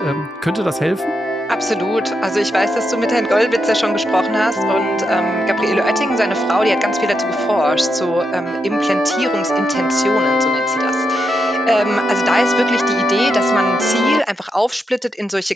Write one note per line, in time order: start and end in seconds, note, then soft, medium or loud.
0.00 0.21 G2 medium
0.00 0.21 D4 soft
0.00 0.21 G4 soft
0.00 0.21 G4 medium
0.00 0.21 B5 soft
0.47 0.93 C3 soft
0.47 0.72 E4 soft
0.47 0.73 G4 soft
0.47 0.54 A5 medium
0.72 0.98 E4 soft
0.72 0.99 G4 soft
0.72 0.79 G5 soft
0.98 1.44 C3 soft
0.98 1.24 E4 soft
0.98 1.24 G4 soft
0.98 1.53 A4 soft
0.98 1.26 F5 medium
1.24 1.49 E4 soft
1.24 1.50 G4 soft
1.24 1.50 E5 medium
1.50 1.95 B2 soft
1.50 1.75 D4 soft
1.50 1.76 F4 soft
1.50 2.03 G4 soft
1.50 2.25 G5 medium
1.75 2.00 D4 soft
1.75 2.01 F4 soft
2.01 2.46 C3 soft
2.01 2.26 C4 soft
2.01 2.52 E4 soft
2.01 2.27 E4 soft
2.26 2.51 C4 soft
2.26 2.52 E4 soft
2.52 2.97 A2 medium
2.52 2.77 C4 soft
2.52 2.78 E4 soft
2.52 3.05 C5 medium
2.52 2.80 F5 medium
2.78 3.02 C4 soft
2.78 3.03 E4 soft
2.78 3.03 E5 medium
3.03 3.49 A2 soft
3.03 3.28 C4 soft
3.03 3.29 E4 soft
3.03 3.54 A4 medium
3.03 3.09 D5 medium
3.29 3.54 C4 soft
3.29 3.54 E4 soft
3.29 3.35 C5 medium
3.54 3.99 G#2 medium
3.54 3.79 D4 soft
3.54 3.80 E4 soft
3.54 3.79 B4 medium
3.54 4.29 E5 medium
3.80 4.04 D4 soft
3.80 4.05 E4 soft
3.80 3.91 B4 medium
4.04 4.50 A2 medium
4.04 4.29 C4 soft
4.04 4.30 E4 soft
4.04 4.32 A4 medium
4.30 4.55 C4 soft
4.30 4.56 E4 soft
4.30 5.10 C5 medium
4.55 5.01 C3 medium
4.55 4.81 G3 medium
4.55 4.81 E4 medium
4.55 4.84 A5 medium
4.81 5.06 G3 soft
4.81 5.07 E4 soft
4.81 5.07 G5 medium
5.06 5.52 C3 medium
5.06 5.32 A3 soft
5.06 5.32 E4 soft
5.06 5.59 A4 medium
5.06 5.33 F5 medium
5.32 5.57 A3 soft
5.32 5.58 E4 soft
5.32 5.56 E5 medium
5.57 6.04 D2 medium
5.57 5.83 A3 soft
5.57 5.84 F4 medium
5.57 6.09 D5 medium
5.57 5.63 B5 medium
5.83 6.08 A3 soft
5.83 6.09 F4 soft
5.83 6.09 A5 medium
6.09 6.54 D2 medium
6.09 6.34 B3 soft
6.09 6.34 F4 medium
6.09 6.60 B4 medium
6.09 6.15 G5 medium
6.34 6.59 B3 soft
6.34 6.60 F4 soft
6.34 6.41 F5 medium
6.59 7.06 E2 medium
6.59 6.84 C4 soft
6.59 6.85 E4 soft
6.59 7.12 C5 medium
6.59 6.86 G5 medium
6.84 7.11 C4 soft
6.84 7.11 E4 soft
6.84 7.13 F5 medium
7.11 7.51 G2 soft
7.11 7.37 B3 soft
7.11 7.37 F4 soft
7.11 7.46 G4 medium
7.11 7.38 E5 medium
7.37 7.63 B3 soft
7.37 7.64 F4 soft
7.37 7.65 D5 medium
7.63 8.12 C3 soft
7.63 7.90 C4 soft
7.63 7.91 E4 soft
7.63 8.10 E4 soft
7.63 8.18 C5 medium
7.91 8.17 C4 soft
7.91 8.18 E4 soft
8.18 8.65 C3 soft
8.18 8.44 C4 soft
8.18 8.45 E4 soft
8.18 8.31 G4 medium
8.45 8.70 C4 soft
8.45 8.71 E4 soft
8.45 8.57 E4 soft
8.71 9.12 D3 medium
8.71 9.12 D4 medium
8.71 9.08 D5 medium
8.71 9.12 D5 medium
9.10 9.25 F#3 medium
9.10 9.24 F#4 medium
9.10 9.22 F#4 medium
9.10 9.26 F#5 medium
9.23 9.48 E3 medium
9.23 9.48 E4 medium
9.23 9.50 E4 medium
9.23 9.49 E5 medium
9.23 9.51 E5 medium
9.48 9.60 D3 medium
9.48 9.74 D4 medium
9.48 9.76 D4 medium
9.48 9.74 D5 medium
9.74 10.74 C3 medium
9.74 10.59 C4 medium
9.74 10.79 C5 medium
9.74 10.75 C5 medium
10.76 11.75 F#2 medium
10.76 11.74 C4 soft
10.76 11.75 A4 medium
10.76 11.18 D5 medium
10.76 11.75 D6 medium
11.17 11.28 F#5 medium
11.28 11.52 E5 medium
11.53 11.64 D5 medium
11.78 13.32 G2 medium
11.78 12.77 B3 medium
11.78 12.78 G4 medium
11.78 12.82 B4 medium
11.78 12.56 D6 medium
12.79 13.29 B3 medium
12.79 13.29 G4 medium
12.79 13.17 D5 loud
12.79 13.29 D6 medium
13.18 13.32 F#5 medium
13.29 13.82 C3 medium
13.29 13.79 B3 medium
13.29 13.82 G4 medium
13.29 13.58 E5 medium
13.29 13.80 C6 medium
13.56 13.81 D5 loud
13.80 14.21 F#2 medium
13.80 14.21 A3 medium
13.80 14.21 F#4 medium
13.80 14.19 C5 loud
13.80 14.21 C6 medium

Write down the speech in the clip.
Ähm, könnte das helfen? Absolut. Also ich weiß, dass du mit Herrn Gollwitzer schon gesprochen hast und ähm, Gabriele Oetting, seine Frau, die hat ganz viel dazu geforscht, zu ähm, Implantierungsintentionen, so nennt sie das. Ähm, also da ist wirklich die Idee, dass man ein Ziel einfach aufsplittet in solche